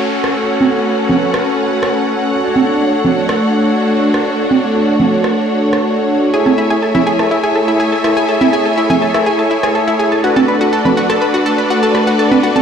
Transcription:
0.00 10.20 A3 medium
0.00 2.40 C#4 medium
0.00 2.41 C#4 medium
0.00 2.40 F#4 medium
0.00 2.41 F#4 medium
0.00 2.41 A4 medium
0.00 0.46 C#5 medium
0.00 2.41 C#5 medium
0.00 6.30 F#5 medium
0.00 downlifter medium
0.24 cross-stick medium
0.48 2.41 B4 medium
0.61 high conga medium
1.09 high conga medium
1.09 low conga medium
1.34 cross-stick medium
1.83 cross-stick medium
2.07 closed hi-hat soft
2.43 6.31 D4 medium
2.43 6.30 D4 medium
2.43 6.31 F#4 medium
2.43 6.30 F#4 medium
2.43 6.31 A4 medium
2.43 6.31 C#5 medium
2.43 10.20 C#5 medium
2.56 high conga medium
2.68 closed hi-hat medium
3.05 high conga medium
3.05 low conga medium
3.17 closed hi-hat medium
3.29 cross-stick medium
4.14 cross-stick medium
4.39 closed hi-hat medium
4.51 high conga medium
5.00 high conga medium
5.00 low conga medium
5.12 closed hi-hat medium
5.24 cross-stick medium
5.61 closed hi-hat medium
5.73 cross-stick medium
5.97 closed hi-hat soft
6.09 closed hi-hat medium
6.33 10.20 E4 medium
6.33 10.21 E4 medium
6.33 10.21 G#4 medium
6.33 6.42 G#4 medium
6.33 10.21 A4 medium
6.33 10.21 C#5 medium
6.33 10.20 E5 medium
6.33 10.20 G#5 medium
6.46 6.51 A4 medium
6.46 high conga medium
6.58 6.70 E4 loud
6.70 6.79 G#4 medium
6.82 6.88 A4 medium
6.95 7.06 E4 loud
6.95 high conga medium
6.95 low conga medium
7.07 7.15 G#4 loud
7.19 7.24 A4 medium
7.19 cross-stick medium
7.31 7.43 E4 medium
7.43 7.52 G#4 loud
7.55 7.61 A4 medium
7.55 closed hi-hat medium
7.68 7.79 E4 loud
7.80 7.89 G#4 medium
7.92 7.97 A4 medium
8.04 8.16 E4 loud
8.04 cross-stick medium
8.17 8.25 G#4 loud
8.29 8.34 A4 medium
8.41 8.53 E4 loud
8.41 high conga medium
8.53 8.62 G#4 loud
8.66 8.71 A4 medium
8.78 8.89 E4 loud
8.90 8.98 G#4 loud
8.90 high conga medium
8.90 low conga medium
9.02 9.07 A4 medium
9.14 9.26 E4 medium
9.14 cross-stick medium
9.26 9.35 G#4 loud
9.39 9.44 A4 medium
9.51 9.63 E4 loud
9.51 closed hi-hat medium
9.63 9.71 G#4 loud
9.63 cross-stick medium
9.75 9.80 A4 medium
9.88 9.99 E4 loud
9.99 10.08 G#4 medium
9.99 closed hi-hat medium
10.12 10.17 A4 medium
10.24 12.62 A3 medium
10.24 12.62 D4 medium
10.24 12.62 F#4 medium
10.24 10.36 F#4 loud
10.24 12.62 A4 medium
10.24 12.62 B4 medium
10.24 12.62 D5 medium
10.36 10.45 A4 medium
10.36 high conga medium
10.48 10.53 B4 medium
10.48 closed hi-hat medium
10.61 10.72 F#4 loud
10.73 10.81 A4 medium
10.85 10.90 B4 medium
10.85 high conga medium
10.85 low conga medium
10.97 11.09 F#4 loud
10.97 closed hi-hat medium
11.10 11.18 A4 loud
11.10 cross-stick medium
11.21 11.27 B4 medium
11.34 11.45 F#4 medium
11.46 11.54 A4 loud
11.46 closed hi-hat medium
11.58 11.63 B4 medium
11.70 11.82 F#4 loud
11.70 closed hi-hat medium
11.83 11.91 A4 loud
11.95 12.00 B4 medium
11.95 cross-stick medium
11.95 closed hi-hat medium
12.07 12.18 F#4 loud
12.19 12.28 A4 medium
12.32 12.36 B4 medium
12.32 high conga medium
12.43 12.55 F#4 loud
12.43 closed hi-hat medium
12.56 12.62 A4 loud
12.56 high conga medium

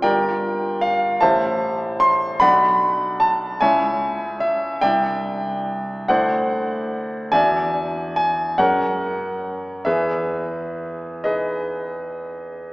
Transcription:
0.02 1.18 G1 medium
0.02 1.17 F4 soft
0.02 1.18 G4 soft
0.02 0.79 A#4 medium
0.02 0.79 D5 medium
0.02 0.82 G5 medium
0.81 1.20 F5 medium
1.21 2.36 A1 medium
1.21 2.36 E4 soft
1.21 2.36 G4 soft
1.21 1.96 C5 medium
1.21 1.96 E5 medium
1.21 1.99 A5 medium
2.00 2.40 C6 medium
2.40 3.57 B1 medium
2.40 3.57 D4 soft
2.40 3.56 F#4 soft
2.40 3.17 D5 medium
2.40 3.17 F#5 medium
2.40 3.20 B5 loud
3.20 3.60 A5 medium
3.61 4.79 C#2 soft
3.61 4.78 C#4 soft
3.61 4.78 E4 soft
3.61 4.37 C#5 medium
3.61 4.37 E5 medium
3.61 4.40 G#5 medium
4.40 4.81 E5 medium
4.81 6.06 C2 medium
4.81 6.06 D4 soft
4.81 6.05 E4 soft
4.81 6.05 D5 medium
4.81 6.05 E5 medium
4.81 6.09 G5 loud
6.08 7.29 D2 medium
6.08 7.29 D4 soft
6.08 7.28 E4 soft
6.08 7.29 C5 medium
6.08 7.28 D5 medium
6.08 7.32 F#5 medium
7.32 8.55 E2 medium
7.32 8.54 D4 soft
7.32 8.54 F#4 soft
7.32 8.12 D5 medium
7.32 8.12 E5 medium
7.32 8.15 G#5 medium
8.16 8.58 G#5 medium
8.58 9.82 F#2 soft
8.58 9.81 C#4 soft
8.58 9.81 G#4 soft
8.58 9.82 A#4 medium
8.58 9.81 C#5 medium
8.58 9.85 F#5 medium
9.85 12.73 E2 soft
9.85 11.21 G#4 medium
9.85 11.21 B4 medium
9.85 11.24 E5 medium
11.24 12.73 D#4 soft
11.24 12.73 G#4 medium
11.24 12.73 B4 medium
11.24 12.73 D#5 medium

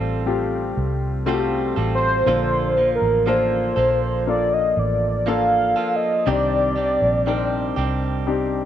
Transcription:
0.00 0.73 A1 medium
0.00 1.25 G3 soft
0.00 0.22 A3 soft
0.00 0.22 C4 soft
0.00 1.26 C4 soft
0.00 0.22 F4 soft
0.00 1.28 F4 soft
0.00 0.22 A4 medium
0.00 0.23 A4 loud
0.00 1.28 A4 soft
0.26 1.21 A3 medium
0.26 1.22 C4 soft
0.26 1.22 F4 medium
0.26 1.22 G4 medium
0.77 1.73 C2 medium
1.26 1.77 G3 soft
1.26 2.21 A3 medium
1.26 2.22 C4 medium
1.26 1.77 C4 soft
1.26 2.22 F4 medium
1.26 1.76 F4 soft
1.26 1.33 F#4 medium
1.26 1.75 A4 medium
1.33 2.25 G4 medium
1.76 2.23 A1 medium
1.76 2.27 G3 soft
1.76 2.27 C4 soft
1.76 2.27 F4 soft
1.76 2.27 A4 soft
1.95 2.90 C5 medium
2.26 2.98 A#1 medium
2.26 2.77 A#2 soft
2.26 3.73 D3 soft
2.26 2.77 D3 medium
2.26 2.77 F3 medium
2.26 3.22 A#3 soft
2.26 2.77 A#3 medium
2.26 3.22 D4 soft
2.26 3.22 F4 soft
2.26 2.76 F4 medium
2.26 3.22 A4 medium
2.26 2.78 A4 medium
2.77 3.25 F3 soft
2.77 3.26 A#3 soft
2.77 3.27 F4 soft
2.95 3.26 A#4 medium
3.02 3.73 A1 medium
3.26 3.76 F3 soft
3.26 4.22 A#3 medium
3.26 3.77 A#3 soft
3.26 4.22 D4 soft
3.26 4.22 F4 soft
3.26 3.76 F4 soft
3.26 3.75 A4 medium
3.26 4.22 A#4 medium
3.26 4.24 C5 medium
3.76 4.73 A#1 medium
3.76 5.25 F3 soft
3.76 5.26 A#3 soft
3.76 5.26 F4 soft
3.76 5.27 A4 soft
4.27 5.22 A#3 soft
4.27 5.22 D4 soft
4.27 5.22 F4 soft
4.27 5.23 A4 medium
4.27 4.55 D5 medium
4.54 4.81 D#5 medium
4.77 5.73 A1 medium
4.77 5.30 D5 medium
5.26 5.77 F3 soft
5.26 5.77 A#3 soft
5.26 6.22 A#3 medium
5.26 6.22 D4 soft
5.26 5.76 F4 soft
5.26 6.22 F4 soft
5.26 6.23 A4 medium
5.26 5.75 A4 soft
5.26 5.97 F5 medium
5.76 6.27 F3 soft
5.76 6.27 A#3 soft
5.76 6.27 F4 soft
5.76 6.26 A4 soft
5.96 6.28 D#5 medium
6.26 6.98 C2 medium
6.26 6.77 C3 soft
6.26 7.73 C3 soft
6.26 6.77 D#3 medium
6.26 6.77 G3 medium
6.26 7.22 C4 medium
6.26 6.76 C4 medium
6.26 7.22 D4 soft
6.26 6.75 D4 medium
6.26 7.22 D#4 soft
6.26 7.22 G4 soft
6.26 6.75 G4 medium
6.26 8.24 D5 loud
6.76 7.25 G3 soft
6.76 7.26 C4 soft
6.76 7.26 D4 soft
6.76 7.26 G4 soft
7.02 7.73 A#1 medium
7.26 7.76 G3 soft
7.26 8.22 C4 soft
7.26 7.77 C4 soft
7.26 8.22 D4 soft
7.26 7.76 D4 soft
7.26 8.22 D#4 soft
7.26 7.75 G4 soft
7.26 8.22 A#4 medium
7.76 8.65 C2 medium
7.76 8.65 G3 soft
7.76 8.65 C4 soft
7.76 8.65 D4 soft
7.76 8.65 G4 soft
8.27 8.65 C4 medium
8.27 8.65 D4 soft
8.27 8.65 D#4 soft
8.27 8.65 G4 medium

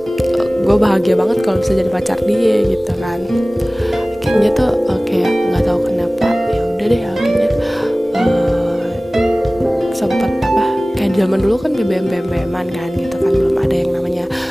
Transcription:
0.00 0.32 D2 medium
0.00 0.37 C4 medium
0.06 1.03 F4 medium
0.38 1.35 C4 medium
0.69 1.28 D2 medium
0.69 kick medium
1.03 2.01 F4 medium
1.36 2.32 C4 medium
1.67 2.26 D2 medium
1.67 kick medium
2.01 2.67 F4 medium
2.33 2.61 C4 medium
2.64 3.23 G2 medium
2.64 kick medium
2.98 3.93 F4 medium
3.29 4.27 A#3 medium
3.61 4.20 G2 medium
3.61 kick medium
3.93 4.89 F4 medium
3.93 4.27 F5 medium
4.26 5.22 A#3 medium
4.26 5.24 G#5 medium
4.57 5.17 G2 medium
4.57 kick medium
4.89 5.88 F4 medium
5.24 6.19 A#3 medium
5.24 6.21 G5 medium
5.56 6.14 G2 medium
5.56 kick medium
5.89 6.55 F4 medium
6.21 6.49 A#3 medium
6.21 7.21 F5 medium
6.52 7.11 G2 medium
6.52 kick medium
6.85 7.84 F4 medium
7.16 8.16 A#3 medium
7.16 8.17 D5 medium
7.50 8.09 G2 medium
7.50 kick medium
7.84 8.81 F4 medium
8.14 9.12 A#3 medium
8.14 8.80 G5 medium
8.48 9.06 G2 medium
8.48 kick medium
8.80 9.80 F4 medium
8.80 9.08 F5 medium
9.13 10.10 A#3 medium
9.13 9.81 F5 medium
9.45 10.04 G2 medium
9.45 kick medium
9.81 10.77 F4 medium
9.81 10.10 E5 medium
10.10 10.39 A#3 medium
10.10 10.44 G5 medium
10.41 11.00 D2 medium
10.41 12.98 A5 medium
10.41 kick medium
10.77 11.74 F4 medium
11.09 12.06 C4 medium
11.40 11.99 D2 medium
11.40 kick medium
11.74 12.71 F4 medium
12.06 13.03 C4 medium
12.37 12.96 D2 medium
12.37 kick medium
12.71 13.59 F4 medium
13.04 13.59 C4 medium
13.34 13.59 D2 medium
13.34 kick medium

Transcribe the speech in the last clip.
gue bahagia banget kalau bisa jadi pacar dia gitu kan akhirnya tuh uh, kayak nggak tahu kenapa ya udah deh akhirnya uh, sempet apa kayak zaman dulu kan BBM BBM-an kan gitu kan belum ada yang namanya